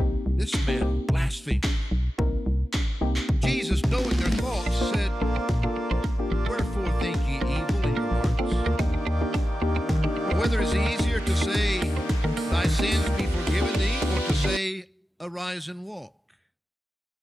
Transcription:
0.00 C2 A#3 C4 D#4 G4
0.26 C2
0.53 kick, snare, clap
0.68 A#3 C4 D#4 G4
0.81 C2 A#3 C4 D#4 G4
1.09 C3, kick
1.51 C2
1.64 kick, snare, clap
1.91 B1
2.18 C2 A#3 C4 D#4 A#4, kick
2.46 C2
2.73 kick, snare, clap
3.01 C2 A#3 C4 D#4 G4
3.16 clap
3.29 C3, kick
3.43 C3 A#3 C4 D#4 G4
3.71 C2
3.84 C3, kick, snare
3.91 snare
3.98 snare
4.05 snare
4.11 C2, snare
4.18 snare
4.26 A1, snare
4.32 snare
4.38 A#1 A#3 D4 F4 A4 D5 A5, kick, snare, crash, riser
4.54 muted clean electric guitar stroke
4.66 A#1 D4
4.81 A#3 D4 F4 C5
4.94 D4, kick, snare
5.21 A#1 A#3 D4 F4 A4, muted clean electric guitar stroke
5.36 C4
5.49 A#2, kick, snare
5.63 A#3 D4 F4 A4
5.76 muted clean electric guitar stroke
5.91 A#1 C4
6.04 A#3, kick, snare
6.19 A#3 D4 F4 G4
6.31 A1, muted clean electric guitar stroke
6.46 A3
6.59 A#1 A#3 D4 F4 A4, kick, snare
6.86 A#1, muted clean electric guitar stroke
7.01 A#3 C4 D4 F4 A4
7.14 muted clean electric guitar stroke, kick, snare
7.41 A#1 A#3 D4 F4 C5
7.56 C4
7.69 A#2, muted clean electric guitar stroke, kick, snare
7.83 A#2 A#3 D4 F4 A4
7.97 A#3
8.11 A#1
8.24 A#2, kick, snare
8.39 A#3 C4 D4 F4 A4
8.52 A#1, muted clean electric guitar stroke
8.66 D2 A#3
8.79 D#2 D#3 A#3 D4 D#4 G4 D5 G5, kick, snare
8.94 muted clean electric guitar stroke
9.07 D#2 D4
9.21 A#3 D4 D#4 G4
9.34 D4, kick, snare
9.62 D#2 A#3 D4 D#4 G4, muted clean electric guitar stroke
9.76 C4
9.89 D#3, kick, snare
10.04 A#3 D4 D#4 G4
10.17 muted clean electric guitar stroke
10.31 D#2 C4
10.44 A#3, kick, snare
10.59 A#3 D4 D#4 A#4
10.72 D2, muted clean electric guitar stroke
10.86 A#3
10.99 D#2 A#3 D4 D#4 G4 D5, kick, snare, closed hi-hat
11.27 D#2, muted clean electric guitar stroke, open hi-hat
11.42 A#3 D4 D#4 G4
11.55 muted clean electric guitar stroke, kick, snare, closed hi-hat
11.82 D#2 A#3 D4 D#4 G4, open hi-hat
11.97 C4
12.09 D#3, muted clean electric guitar stroke, kick, snare, closed hi-hat
12.24 D#3 A#3 D4 D#4 A4
12.37 A#3, open hi-hat
12.52 D#2
12.64 D#3, kick, snare, closed hi-hat
12.79 A#3 C4 D4 D#4 G4
12.92 D#2, muted clean electric guitar stroke, open hi-hat
13.07 C#2 A#3
13.19 D2 B3 D4 F4 G4 B4 D5 G5, kick, snare, closed hi-hat
13.34 muted clean electric guitar stroke
13.47 D2 D4, snare, open hi-hat
13.61 B3 D4 F4 G4
13.75 D4, kick, snare, closed hi-hat
14.02 D2 B3 D4 F4 G4, muted clean electric guitar stroke, snare, open hi-hat
14.17 B3
14.30 D3, kick, snare, closed hi-hat
14.44 B3 D4 F4 G4

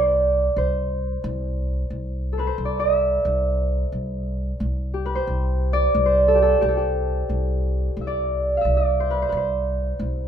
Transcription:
Already playing: C2 A4 C5 D5
0.56 C2 C5
1.24 C2
1.90 C2
2.33 A4
2.38 B4 C5
2.47 C5
2.58 C2
2.65 D5
2.79 E5
3.25 C2
3.92 C2
4.60 C2
4.94 G4
5.05 B4
5.15 C5
5.27 C2
5.73 D5
5.95 C2
6.06 C5
6.28 A4
6.35 G4
6.42 A4
6.61 C2 G4
6.68 A4
6.77 G4
7.29 C2
7.97 C2
8.01 E5
8.07 D5
8.57 F5
8.61 C2 E5
8.77 D5
9.00 C5
9.10 B4
9.22 C5
9.29 C2 B4
9.37 C5
9.99 C2

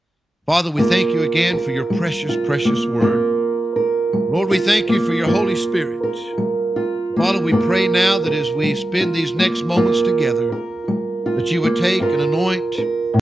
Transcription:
0.78 G2 A#3 F4 A#4
1.53 A#4
1.90 G3
2.29 F4
2.65 A#3
3.01 G2 A#3 F4 A#4
3.76 A#4
4.13 G3
4.51 F4
4.89 A#3
5.25 G2 A#3 F4 A#4
6.03 A#4
6.38 G3
6.76 F4
7.16 A#3
7.51 G2 A#3 F4 A#4
8.26 A#4
8.63 G3
9.00 F4
9.39 A#3
9.76 G2 A#3 F4 A#4
10.52 A#4
10.88 G3
11.26 F4
11.64 A#3
12.00 G2 F4 A#4
12.78 A#4
13.14 A2

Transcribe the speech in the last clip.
Father, we thank you again for your precious, precious word. And Lord, we thank you for your Holy Spirit Father, we pray now that as we spend these next moments together, that you would take and anoint,